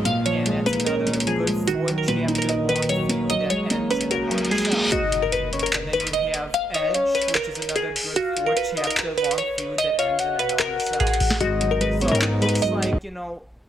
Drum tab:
HH |x-----x-----x-----x-x-x-x-----x-x-x-x-----x-----|x-----x-----x-----x-x-x-x-----x-x-x-x-----x-----|x-----x-----x-----x--x--x-----x-x-x-x-x-x-x-----|x-----x-----x-----x-x-x-x-----x-x-x-x-----x-----|
CP |------------------------------------------------|------------------------------------------------|------------------------------------------------|------------------------x-----------------------|
SD |------------------------------------------------|------------------------------------------------|------------------------------------------------|------------------------------------------------|
BD |------------------------------------------------|------------------------------------------------|------------------------------------------------|------------------------------------------------|

HH |x-----x-----x-----x-x-x-x-----x-x-x-x-----o-----|x-----x-----x-----x-x-x-x-----x-x-x-x-----x-----|x-----x-----x-----x--x--x-----x-x-x-x-x-x-o-----|x-----x-----x-----x-x-x-x-----x-x-x-x-----x-----|
CP |------------------------x-----------------------|------------------------x-----------------------|------------------------x-----------------------|------------------------x-----------------------|
SD |------------------------------------------------|------------------------------------------------|---------------------------------------------o--|------------------------------------------------|
BD |------------------------------------------------|------------------------------------------------|------------------------------------o-----o-----|------------------------------------------------|